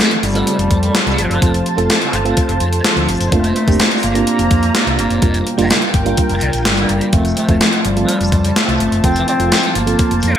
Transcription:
Already playing: A3 C4 F4 G4 A4 C5 A5
0.11 closed hi-hat
0.23 G1 G3, closed hi-hat
0.34 A3 C4 F4 A4, closed hi-hat
0.47 closed hi-hat
0.59 F1, closed hi-hat
0.71 F2, kick, closed hi-hat
0.83 closed hi-hat
0.95 snare, closed hi-hat
1.07 C2, closed hi-hat
1.18 G1 F3, closed hi-hat
1.30 F#1, closed hi-hat
1.41 F1 A3 C4 F4 A4, kick, closed hi-hat
1.54 closed hi-hat
1.66 closed hi-hat
1.77 F1 A3 C4 F4 A4, closed hi-hat
1.90 snare, closed hi-hat
2.02 closed hi-hat
2.13 G1, closed hi-hat
2.25 A3 C4 F4 A4, closed hi-hat
2.37 kick, closed hi-hat
2.49 F1, closed hi-hat
2.60 F2, closed hi-hat
2.73 closed hi-hat
2.84 F3, snare, closed hi-hat
2.97 D2, closed hi-hat
3.08 G1, closed hi-hat
3.20 F#1, closed hi-hat
3.32 F1 A3 A#3 C4 D4 F4 A#5, kick, closed hi-hat
3.44 closed hi-hat
3.56 A3, closed hi-hat
3.67 F1 A#3 C4 D4 G4, kick, closed hi-hat
3.80 snare, closed hi-hat
3.91 closed hi-hat
4.03 G1 A#3, closed hi-hat
4.15 A#3 C4 D4 F4, closed hi-hat
4.27 closed hi-hat
4.39 F1, closed hi-hat
4.51 F2, kick, closed hi-hat
4.63 closed hi-hat
4.75 snare, closed hi-hat
4.87 C2, closed hi-hat
4.99 G1 A#3, closed hi-hat
5.10 F#1, closed hi-hat
5.22 F1 G3 A#3 D4 F4 A#4 G5, kick, closed hi-hat
5.34 closed hi-hat
5.47 closed hi-hat
5.58 F1 G3 A#3 D4 F4, closed hi-hat
5.70 snare, closed hi-hat
5.82 closed hi-hat
5.94 G1, kick, closed hi-hat
6.05 G3 A#3 D4 F4, closed hi-hat
6.17 kick, closed hi-hat
6.29 F1, closed hi-hat
6.41 C2, closed hi-hat
6.53 A#1, closed hi-hat
6.65 G1 G3, snare, closed hi-hat
6.77 closed hi-hat
6.89 F#1, closed hi-hat
7.01 closed hi-hat
7.13 F1 F3 A3 C4 F4 C5 A5, kick, closed hi-hat
7.25 closed hi-hat
7.37 A3, closed hi-hat
7.49 F1 F3 A3 C4 F4, kick, closed hi-hat
7.61 snare, closed hi-hat
7.73 closed hi-hat
7.85 G1 G3, closed hi-hat
7.96 F3 A3 C4 F4, closed hi-hat
8.09 closed hi-hat
8.21 F1, closed hi-hat
8.32 F2, kick, closed hi-hat
8.45 closed hi-hat
8.56 A3, snare, closed hi-hat
8.68 C2, closed hi-hat
8.80 G1, closed hi-hat
8.92 F#1, closed hi-hat
9.03 F1 F3 A3 C4 F4, kick, closed hi-hat
9.16 closed hi-hat
9.28 C4, closed hi-hat
9.39 F1 F3 A3 C4 F4, closed hi-hat
9.52 snare, closed hi-hat
9.63 closed hi-hat
9.75 G1 A#3, closed hi-hat
9.86 F3 C4 F4 A4, closed hi-hat
9.99 kick, closed hi-hat
10.11 F1, closed hi-hat
10.23 F2, closed hi-hat

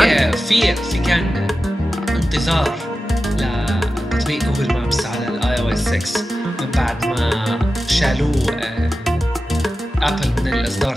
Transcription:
Already playing: G3 A#3 C#4 D#4 A#4
0.04 A#3, cross-stick
0.18 D#2, closed hi-hat
0.33 A#3, cross-stick, closed hi-hat
0.47 closed hi-hat
0.62 F4, kick, cross-stick
0.76 A#4, closed hi-hat
0.91 A#1, closed hi-hat
1.06 A#3, cross-stick, closed hi-hat
1.20 A#1 G3
1.35 G2 A#3
1.49 kick, cross-stick, closed hi-hat
1.52 kick
1.54 kick
1.57 kick
1.59 kick
1.61 G3, kick, closed hi-hat
1.78 D#2
1.93 cross-stick, closed hi-hat
1.98 cross-stick
2.03 cross-stick
2.07 C#2 G#3 A#3, closed hi-hat
2.22 kick, closed hi-hat
2.26 kick
2.29 kick
2.33 kick
2.37 A#3, kick, cross-stick
2.40 kick
2.44 kick
2.48 C#2, kick, closed hi-hat
2.66 F4, cross-stick, closed hi-hat
2.78 F4 A#4, closed hi-hat
3.09 A#3, kick, closed hi-hat
3.17 closed hi-hat
3.24 G#1 G#3, closed hi-hat
3.31 closed hi-hat
3.38 A#3, closed hi-hat
3.53 G#1
3.68 F2 G#3, closed hi-hat
3.82 kick, cross-stick, closed hi-hat
3.97 cross-stick, closed hi-hat
4.11 C#2 A#3
4.26 cross-stick, closed hi-hat
4.40 C#2 A#3, closed hi-hat
4.55 closed hi-hat
4.70 F4, kick, cross-stick
4.84 C#2 A#4
4.91 closed hi-hat
4.99 cross-stick, closed hi-hat
5.13 A#3, closed hi-hat
5.28 G#3, cross-stick
5.42 A#3, kick, closed hi-hat
5.57 G#1, closed hi-hat
5.72 G#3, cross-stick
5.79 closed hi-hat
5.86 F2 A#3
6.01 closed hi-hat
6.15 G#3, cross-stick, closed hi-hat
6.30 A#3, closed hi-hat
6.45 F3
6.59 cross-stick, closed hi-hat
6.73 D#2 A#3, kick, closed hi-hat
6.88 closed hi-hat
7.02 F4, cross-stick, cabasa
7.17 D#2 A#4, closed hi-hat
7.32 cross-stick, closed hi-hat
7.46 A#3, closed hi-hat
7.61 G3, kick, cross-stick
7.75 A#3, closed hi-hat
7.78 closed hi-hat
7.80 closed hi-hat
7.83 closed hi-hat
7.85 closed hi-hat
7.87 closed hi-hat
7.90 A#1, closed hi-hat
8.04 G3, cross-stick, closed hi-hat
8.19 A#1
8.33 G2, kick, closed hi-hat
8.37 closed hi-hat
8.41 closed hi-hat
8.44 cross-stick, closed hi-hat
8.48 A#3, closed hi-hat
8.63 cross-stick, closed hi-hat
8.77 D#2 A#3
8.92 cross-stick, closed hi-hat
9.06 D#2 F4, closed hi-hat
9.21 A#4, kick, closed hi-hat
9.35 cross-stick, cabasa
9.50 D#2 A#3, closed hi-hat
9.55 closed hi-hat
9.60 closed hi-hat
9.64 G3, cross-stick, closed hi-hat
9.69 closed hi-hat
9.74 closed hi-hat
9.79 A#3, closed hi-hat
9.94 kick, cross-stick
10.01 cross-stick
10.05 G3, cross-stick, closed hi-hat
10.23 A#1, closed hi-hat
10.37 cross-stick, closed hi-hat
10.52 A#1 A#3
10.67 G2, closed hi-hat
10.70 closed hi-hat
10.74 closed hi-hat
10.78 A#3, cross-stick, closed hi-hat
10.81 kick, closed hi-hat

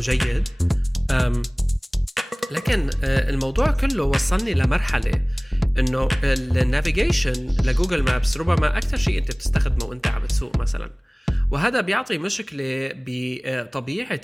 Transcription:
0.11 F1, shaker
0.21 kick, clap, shaker
0.35 F1
0.46 closed hi-hat
0.60 F2, shaker
0.70 kick, shaker
0.85 shaker
0.95 F1, closed hi-hat
1.09 F1, closed hi-hat, shaker
1.20 kick, shaker
1.34 shaker
1.44 closed hi-hat
1.58 F1, closed hi-hat, shaker
1.69 shaker
1.83 shaker
1.93 F1, closed hi-hat
2.08 shaker
2.18 cross-stick, clap, shaker
2.32 cross-stick, shaker
2.43 cross-stick, closed hi-hat
2.57 cross-stick, shaker
2.67 kick
2.92 F1, closed hi-hat
3.06 F1, closed hi-hat
3.16 kick
3.41 closed hi-hat
3.55 F1
3.66 kick
3.80 F1
3.90 closed hi-hat
4.04 F1
4.15 kick, clap
4.29 F1
4.39 closed hi-hat
4.53 F2
4.64 kick
4.88 F1, closed hi-hat
5.03 F1, closed hi-hat
5.13 kick
5.38 closed hi-hat
5.52 F1
5.62 kick
5.76 F1
5.87 closed hi-hat
6.01 F1
6.11 kick, clap
6.25 F1
6.36 closed hi-hat
6.50 F2
6.61 kick
6.85 F1, closed hi-hat
6.99 F1, closed hi-hat
7.10 kick
7.34 closed hi-hat
7.49 F1
7.59 kick
7.73 F1
7.84 closed hi-hat
7.98 F1
8.08 kick, clap
8.22 F1
8.33 closed hi-hat
8.47 F2
8.57 kick
8.82 F1, closed hi-hat
8.96 F1, closed hi-hat
9.07 kick
9.31 closed hi-hat
9.45 F1
9.56 kick
9.70 C2
9.80 closed hi-hat
10.05 kick, clap
10.30 G#1, closed hi-hat
10.54 F1, kick
11.28 F1, kick

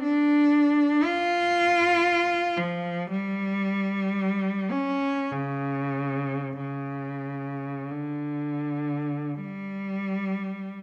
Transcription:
0.03 D4
1.04 F4
2.57 F3
3.10 G3
4.71 C#4
5.32 C#3
6.59 C#3
7.91 D3
9.41 G3

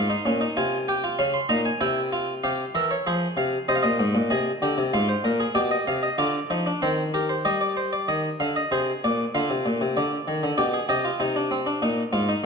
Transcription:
Already playing: G#2 C6
0.10 D#4
0.26 A#2 C#4
0.41 D#4
0.57 C3 F4 G#5
0.88 G4 G5
1.04 F4
1.19 C#3 C#4 F5
1.34 C6
1.49 A#2 D#4 A#5
1.65 G#5
1.81 C3 E4 G5
2.13 F4
2.44 C3 G4 F5
2.75 E3 A#4 E5
2.91 C#5
3.07 F3 G#4 C5
3.37 C3 F5
3.68 C3 C5 D#5
3.76 F5
3.83 A#2 D#5
3.99 G#2
4.15 A#2
4.30 C3 G#4 D#5
4.62 D3 G4
4.78 C3
4.93 G#2 F4 F5
5.09 C5
5.24 A#2 A#4
5.40 G#4
5.55 B2 G4 D5
5.71 D#5
5.87 C3 F5
6.03 D#5
6.18 D3 F4 D5
6.50 F3 D#4
6.66 D4
6.82 D#3 C4 C5
7.14 G4 A#4
7.29 C5
7.45 G3 G4 D#5
7.61 D5
7.77 C5
7.93 D5
8.08 D#3 D#5
8.40 D3 F5
8.56 D#5
8.72 C3 G#4 C5
9.04 A#2 D5
9.35 D3 F4 F5
9.50 C3
9.66 A#2
9.81 C3
9.97 D3 D5
10.28 D#3
10.43 D3
10.58 B2 G4 D5
10.74 G#4
10.89 C3 G4 D#5
11.05 F4
11.20 C3 D#4
11.36 D4
11.51 C4
11.66 D4
11.82 A#2 D#4
12.13 G#2 F4
12.29 D#4

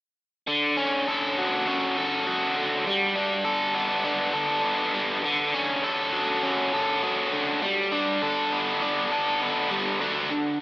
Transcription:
0.47 D3
0.77 C#4
1.07 A4
1.38 F#4
1.68 C#4
1.97 A4
2.27 F#4
2.56 D3
2.87 G3
3.15 D4
3.45 A4
3.75 B3
4.04 D4
4.34 A4
4.63 B3
4.94 G3
5.24 D3
5.54 C#4
5.84 A4
6.12 F#4
6.43 C#4
6.73 A4
7.03 F#4
7.33 D3
7.63 G3
7.92 D4
8.23 A4
8.52 B3
8.82 D4
9.12 A4
9.41 B3
9.71 G3
10.00 D3 D4 F#4
10.30 D3 D4

